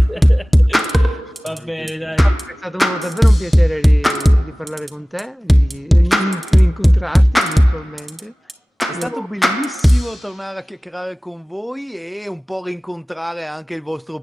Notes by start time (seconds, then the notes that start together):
0.22 kick, closed hi-hat
0.53 kick, closed hi-hat
0.74 clap, closed hi-hat
0.79 closed hi-hat
0.84 closed hi-hat
0.89 closed hi-hat
0.95 kick, cross-stick, closed hi-hat
1.05 cross-stick
1.36 closed hi-hat
1.46 closed hi-hat
1.57 closed hi-hat
1.88 closed hi-hat
2.19 kick, clap, closed hi-hat
2.39 closed hi-hat
2.81 clap, closed hi-hat
3.02 open hi-hat
3.12 closed hi-hat
3.17 closed hi-hat
3.22 kick, closed hi-hat, crash
3.27 closed hi-hat
3.53 kick, closed hi-hat
3.84 kick, closed hi-hat
4.05 clap, closed hi-hat
4.10 closed hi-hat
4.15 closed hi-hat
4.20 closed hi-hat
4.26 kick, closed hi-hat
4.67 closed hi-hat
4.77 closed hi-hat
4.88 closed hi-hat
5.19 closed hi-hat
5.50 kick, closed hi-hat
5.71 closed hi-hat
5.91 kick
6.12 clap, closed hi-hat
6.33 closed hi-hat
6.43 closed hi-hat
6.48 closed hi-hat
6.53 kick, closed hi-hat
6.58 closed hi-hat
6.84 kick, closed hi-hat
7.15 kick, closed hi-hat
7.36 clap, closed hi-hat
7.41 closed hi-hat
7.46 closed hi-hat
7.51 closed hi-hat
7.57 kick, closed hi-hat
7.98 closed hi-hat
8.08 closed hi-hat
8.19 closed hi-hat
8.50 closed hi-hat
8.81 clap, closed hi-hat
9.01 closed hi-hat
9.43 clap, closed hi-hat
9.64 closed hi-hat
9.74 closed hi-hat
9.79 closed hi-hat
9.84 kick, closed hi-hat, crash
9.89 closed hi-hat